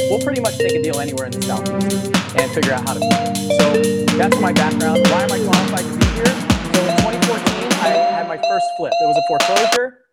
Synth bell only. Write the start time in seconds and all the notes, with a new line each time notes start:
Already playing: C5
0.60 A#4
0.69 A#4
3.02 F5
3.50 D5
3.74 A#4
4.95 C5
6.89 F5
7.86 F5
7.95 F5
8.43 F5
8.92 F5
9.16 F5
9.40 F5
9.64 F5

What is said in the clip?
We'll pretty much take a deal anywhere in the Southeast and figure out how to move it. So that's my background. Why am I qualified to be here? So in 2014, I had my first flip. It was a foreclosure.